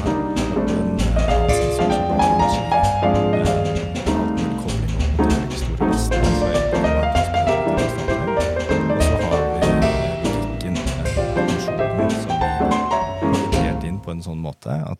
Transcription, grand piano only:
0.06 0.52 G3 medium
0.06 0.52 A#3 medium
0.06 0.52 D4 medium
0.06 0.53 D#4 medium
0.56 0.96 G3 medium
0.56 0.96 A3 medium
0.56 0.96 C4 medium
0.56 0.96 D4 medium
1.16 1.27 D#5 medium
1.28 1.49 G#4 medium
1.28 1.47 D5 medium
1.28 1.47 F5 medium
1.49 2.07 F4 medium
1.49 2.07 G#4 medium
1.49 1.80 D5 medium
1.79 1.89 F3 medium
1.79 1.90 G#3 medium
1.79 1.90 C4 medium
1.79 1.90 D4 medium
1.79 1.90 F5 medium
1.90 2.40 D5 medium
1.90 2.19 G5 medium
2.09 2.50 F3 medium
2.09 2.50 G#3 medium
2.09 2.50 C4 medium
2.09 2.50 D4 medium
2.19 2.40 G#5 loud
2.39 2.72 D5 medium
2.39 2.72 F5 medium
2.39 2.72 A#5 loud
2.72 3.03 D5 medium
2.72 3.01 F5 medium
2.72 3.00 G#5 medium
3.02 3.42 F3 medium
3.02 3.42 G#3 medium
3.02 3.42 C4 medium
3.02 3.43 D4 medium
3.02 3.45 G#4 medium
3.02 3.45 D5 medium
3.02 3.34 F5 medium
3.33 3.38 D#5 medium
3.46 3.74 G#4 medium
3.46 4.65 D5 medium
3.46 4.65 F5 medium
4.06 4.53 G3 medium
4.06 4.53 A3 medium
4.06 4.53 C4 medium
4.06 4.53 D#4 medium
5.19 5.29 F#3 medium
5.19 5.29 A3 medium
5.19 5.29 C4 medium
5.19 5.29 D#4 medium
5.80 5.90 F#3 medium
5.80 5.91 A3 medium
5.80 5.91 C4 medium
5.80 5.91 D#4 medium
6.11 6.70 F4 medium
6.11 6.43 C5 medium
6.23 6.40 F3 medium
6.23 6.40 A3 soft
6.23 6.41 A#3 medium
6.23 6.41 D4 medium
6.41 6.52 D5 medium
6.54 6.74 D5 loud
6.72 6.83 F3 medium
6.72 6.83 A3 medium
6.72 6.83 A#3 medium
6.72 6.84 C4 medium
6.72 6.77 C5 medium
6.84 7.43 A#4 medium
6.84 7.02 D#5 loud
7.03 7.13 F5 medium
7.15 7.20 F5 loud
7.34 7.46 F5 medium
7.47 7.78 G4 medium
7.47 8.05 A#4 medium
7.47 7.75 E5 loud
7.65 7.76 E3 medium
7.65 7.76 G3 medium
7.65 7.76 A#3 medium
7.65 7.76 D4 medium
7.77 8.08 E4 medium
7.77 8.09 G4 medium
7.77 8.06 C5 medium
8.08 8.66 E4 medium
8.08 8.67 G4 medium
8.08 8.28 C5 loud
8.27 8.38 A#4 medium
8.37 8.56 D5 medium
8.56 8.61 C5 medium
8.69 8.87 D#3 medium
8.69 8.87 G3 medium
8.69 8.87 A3 medium
8.69 8.87 C4 medium
8.69 9.28 D#4 medium
8.69 9.28 A4 medium
8.69 8.89 C5 loud
8.90 9.00 D5 medium
9.00 9.18 D#5 medium
9.19 9.30 C5 medium
9.31 9.90 F#4 medium
9.31 9.90 A4 medium
9.31 9.63 D5 loud
9.62 9.80 D#3 medium
9.62 9.80 F#3 medium
9.62 9.80 A3 medium
9.62 9.80 C4 medium
9.62 9.80 D#5 medium
9.82 11.02 G4 medium
9.82 11.02 A#4 medium
9.82 11.01 E5 loud
10.24 10.41 E3 medium
10.24 10.41 G3 medium
10.24 10.42 A#3 medium
10.24 10.42 D4 medium
11.05 11.16 C5 medium
11.17 11.36 F4 medium
11.17 11.36 G4 medium
11.17 11.22 D5 medium
11.36 11.46 F3 medium
11.36 11.46 G3 medium
11.36 11.46 C4 medium
11.36 11.47 D4 medium
11.36 11.76 F4 medium
11.36 11.76 G4 medium
11.36 11.65 C5 medium
11.68 11.72 D#5 medium
11.79 12.37 G4 medium
11.79 12.37 C5 medium
11.79 12.07 E5 medium
11.98 12.08 G3 medium
11.98 12.08 A3 medium
11.98 12.09 C4 medium
11.98 12.09 E4 medium
12.30 12.40 G5 medium
12.41 12.99 C5 medium
12.41 12.98 F#5 medium
12.41 12.69 A5 medium
12.60 12.70 F#3 medium
12.60 12.70 A3 medium
12.60 12.70 C4 medium
12.60 12.71 D4 medium
12.71 12.89 C6 loud
12.91 13.49 C#5 medium
12.91 13.49 E5 medium
12.91 13.48 A#5 loud
13.22 13.32 E3 medium
13.22 13.32 G#3 medium
13.22 13.32 A#3 medium
13.22 13.32 C#4 medium
13.53 13.63 D#3 medium
13.53 13.63 G3 medium
13.53 13.63 A3 medium
13.53 13.63 C4 medium
13.53 13.64 F5 medium

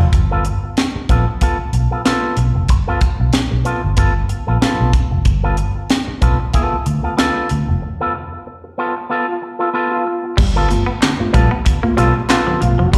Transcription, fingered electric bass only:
0.13 0.49 G1 medium
0.96 muted fingered electric bass stroke soft
1.10 1.23 A#1 medium
1.59 muted fingered electric bass stroke soft
1.73 1.86 B1 medium
2.37 2.50 B1 medium
2.55 2.69 F1 medium
2.69 2.82 G1 medium
3.20 3.30 B1 medium
3.52 3.62 B1 medium
3.84 3.94 G1 medium
3.98 4.21 G1 medium
4.48 4.58 A#1 medium
4.80 4.90 B1 medium
5.12 5.22 F1 medium
5.26 5.62 G1 loud
6.08 muted fingered electric bass stroke soft
6.22 6.35 B1 medium
6.73 muted fingered electric bass stroke soft
6.87 6.99 D2 medium
7.51 7.64 D2 medium
7.69 7.79 F1 medium
10.38 10.74 G1 loud
11.20 muted fingered electric bass stroke soft
11.34 11.47 A#1 loud
11.84 muted fingered electric bass stroke medium
11.98 12.11 B1 loud
12.62 12.75 B1 medium
12.80 12.94 F1 medium
12.94 12.98 G1 medium

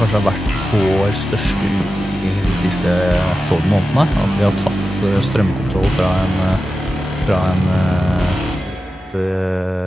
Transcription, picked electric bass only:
0.00 0.43 F1 loud
0.46 1.41 D1 loud
1.45 2.41 G1 medium
2.44 3.07 F1 loud
3.11 4.09 D1 medium
4.12 5.11 G1 loud
5.15 5.80 C2 loud
5.84 8.08 D1 loud
8.20 8.49 D1 medium

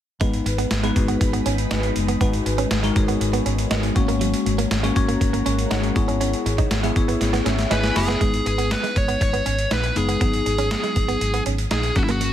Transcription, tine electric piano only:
0.20 0.77 G#3 medium
0.20 0.78 B3 medium
0.20 0.78 D#4 medium
0.20 0.78 B4 medium
0.83 0.95 G#3 medium
0.83 0.95 B3 medium
0.83 0.95 D#4 medium
0.83 0.95 B4 medium
0.96 1.87 G#3 medium
0.96 1.87 B3 medium
0.96 1.87 D#4 medium
0.96 1.87 F#4 medium
2.21 2.78 G#3 medium
2.21 2.78 D#4 medium
2.21 2.78 F#4 medium
2.21 2.78 B4 medium
2.83 2.94 G#3 medium
2.83 2.95 D#4 medium
2.83 2.95 F#4 medium
2.83 2.95 A#4 medium
2.95 3.87 G#3 medium
2.95 3.87 D#4 medium
2.95 3.87 F#4 medium
2.95 3.87 C#5 medium
3.95 4.75 A#3 medium
3.95 4.75 C#4 medium
3.95 4.75 F#4 medium
3.95 4.76 C#5 loud
4.83 4.94 A#3 medium
4.83 4.95 C#4 medium
4.83 4.95 F#4 medium
4.83 4.95 C#5 medium
4.95 5.87 A#3 medium
4.95 5.87 C#4 medium
4.95 5.87 F#4 medium
4.95 5.45 C#5 medium
5.46 5.70 G#4 medium
5.46 5.70 C#5 medium
5.71 5.95 C#5 medium
5.71 6.19 F#5 medium
5.95 6.75 B3 medium
5.95 6.75 E4 medium
5.95 6.75 G#4 medium
5.95 6.76 C#5 medium
6.83 6.94 B3 medium
6.83 6.95 E4 medium
6.83 6.95 G#4 medium
6.83 6.95 E5 medium
6.96 7.87 B3 medium
6.96 7.87 E4 medium
6.96 7.87 G#4 medium
6.96 7.87 C#5 medium
7.46 7.69 E5 medium
7.71 7.94 G#5 medium
7.96 8.19 B5 medium
8.20 9.11 G#3 medium
8.20 9.12 B3 medium
8.20 9.12 D#4 medium
8.20 9.12 B4 medium
9.95 10.18 G#3 medium
9.95 10.19 B3 medium
9.95 10.19 D#4 medium
9.95 10.19 B4 medium
10.21 11.12 F#3 medium
10.21 11.12 B3 medium
10.21 11.12 D#4 medium
10.21 11.12 G#4 medium
11.95 12.32 F#3 medium
11.95 12.32 A#3 medium
11.95 12.32 C#4 medium
11.95 12.32 A#4 medium

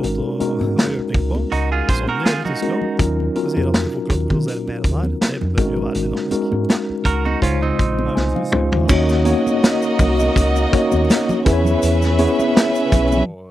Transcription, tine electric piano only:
0.00 0.30 G#3 medium
0.00 0.30 C#4 medium
0.00 0.30 D#4 medium
0.00 0.30 F#4 medium
0.00 0.31 A#4 medium
0.40 1.67 G#3 medium
0.40 1.67 C#4 medium
0.40 1.67 D#4 medium
0.40 1.67 F#4 medium
0.40 1.67 A#4 medium
2.62 2.94 G#3 medium
2.62 2.94 C#4 medium
2.62 2.94 D#4 medium
2.62 2.94 F#4 medium
2.62 2.94 A#4 medium
2.98 3.31 F#3 medium
2.98 3.31 C#4 medium
2.98 3.31 D#4 medium
2.98 3.31 F4 medium
2.98 3.31 A#4 medium
3.35 4.62 C#4 medium
3.35 4.62 D#4 medium
3.35 4.62 F4 medium
3.35 4.62 F#4 medium
3.35 4.63 A#4 medium
5.58 6.21 G#3 medium
5.58 5.65 C4 medium
5.58 6.21 D#4 medium
5.58 6.21 F#4 medium
5.58 6.21 A#4 medium
5.64 6.24 C#4 medium
6.31 7.40 G#3 medium
6.31 7.42 C#4 medium
6.31 7.41 D#4 medium
6.31 7.42 F#4 medium
6.31 7.42 A#4 medium
7.41 8.37 C#3 medium
7.41 8.37 G#3 medium
7.41 8.37 D#4 medium
7.41 8.37 F4 medium
7.41 8.37 C5 medium
7.79 8.13 C6 medium
8.15 8.34 G#5 medium
8.35 8.85 F5 medium
8.51 8.83 G#3 medium
8.51 8.83 C#4 medium
8.51 8.84 D#4 medium
8.51 8.84 F4 medium
8.51 8.84 C5 medium
8.88 9.20 A#3 medium
8.88 9.20 C#4 medium
8.88 9.20 D#4 medium
8.88 9.21 F#4 medium
8.88 9.21 C#5 medium
9.25 10.51 A#3 medium
9.25 10.51 C#4 medium
9.25 10.51 D#4 medium
9.25 10.51 F#4 medium
9.25 10.52 C#5 medium
10.72 11.46 A#3 medium
10.72 11.44 C#4 medium
10.72 11.46 D#4 medium
10.72 11.46 F#4 medium
10.72 11.46 C#5 medium
11.45 12.09 B3 medium
11.45 12.09 C#4 medium
11.45 12.09 E4 medium
11.45 12.09 G#4 medium
11.45 11.53 B4 medium
11.53 12.12 C#5 loud
12.18 13.26 B3 medium
12.18 13.26 C#4 medium
12.18 13.26 E4 medium
12.18 13.26 G#4 medium
12.18 13.26 C#5 medium

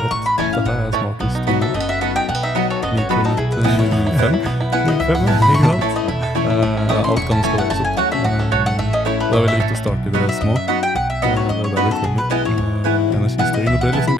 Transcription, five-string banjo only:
0.39 0.45 A3 medium
0.39 0.46 C#4 medium
0.39 0.46 E4 medium
0.94 1.00 A3 medium
0.94 1.00 C#4 medium
0.94 1.00 E4 medium
1.21 1.65 B3 medium
1.35 1.72 D#4 medium
1.47 1.86 F#4 medium
1.62 1.99 A4 medium
1.74 1.80 A3 medium
1.80 2.02 B3 medium
1.89 2.26 F#4 medium
2.02 2.41 A4 medium
2.16 2.42 D#4 medium
2.29 2.35 A3 medium
2.35 2.56 B3 medium
2.43 2.81 D#4 medium
2.56 2.95 F#4 medium
2.70 3.08 A4 medium
2.83 3.92 B3 medium
2.98 3.35 F#4 medium
3.11 3.38 A4 medium
3.25 3.37 D#4 medium
3.38 3.65 E4 medium
3.65 3.79 E4 medium
3.79 4.06 E4 medium
3.92 4.31 B3 medium
4.06 4.33 E4 medium
4.19 5.59 E3 medium
4.34 4.60 E4 medium
4.46 4.85 B3 medium
4.61 4.73 E4 medium
4.73 5.00 E4 medium
4.88 5.25 B3 medium
5.00 5.15 E4 medium
5.15 5.28 E4 medium
5.28 6.08 E4 medium
5.42 5.54 B3 medium
5.54 5.96 A3 medium
5.81 6.23 A4 medium
5.96 6.35 A3 medium
6.08 6.47 E4 medium
6.23 7.43 A4 medium
6.35 6.62 A3 medium
6.50 6.87 E4 medium
6.63 7.04 A3 medium
6.77 7.31 C#4 medium
6.90 7.16 E4 medium
7.04 7.58 A3 medium
7.17 7.56 E4 medium
7.32 8.39 C#4 medium
7.44 8.51 A4 medium
7.58 7.70 A3 medium
7.71 8.10 A3 medium
7.98 8.24 F#4 medium
8.13 8.50 A3 medium
8.25 8.64 F#4 medium
8.40 8.77 C#4 medium
8.52 8.79 A4 medium
8.67 8.78 A3 medium
8.79 9.18 A3 medium
8.94 9.31 C#4 medium
9.06 9.32 E4 medium
9.20 9.58 A3 medium
9.33 9.72 E4 medium
9.48 9.85 C#4 medium
9.60 9.87 A4 medium
9.75 9.87 A3 medium

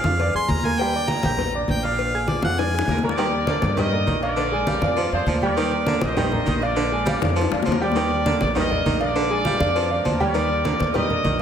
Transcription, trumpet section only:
2.89 2.96 F4 medium
2.89 2.96 A#4 medium
3.04 3.75 A#4 medium
3.04 3.74 D5 loud
3.79 4.20 A#4 medium
3.79 4.20 D#5 loud
4.23 5.09 A#4 loud
4.23 5.09 D5 loud
5.13 5.27 G#4 medium
5.13 5.27 C5 loud
5.29 5.35 F4 medium
5.29 5.35 A#4 medium
5.44 5.99 A#4 medium
5.44 5.99 D5 loud
6.04 6.63 C5 medium
6.04 6.63 D#5 loud
6.64 7.40 A#4 medium
6.64 7.41 D5 loud
7.68 7.81 F4 medium
7.68 7.81 A#4 medium
7.82 8.52 A#4 medium
7.82 8.53 D5 loud
8.57 8.99 A#4 loud
8.57 8.99 D#5 loud
9.03 10.02 A#4 medium
9.03 10.03 D5 loud
10.07 10.20 F4 medium
10.07 10.21 A#4 medium
10.22 10.92 A#4 medium
10.22 10.93 D5 loud
10.96 11.37 A#4 medium
10.96 11.38 D#5 loud

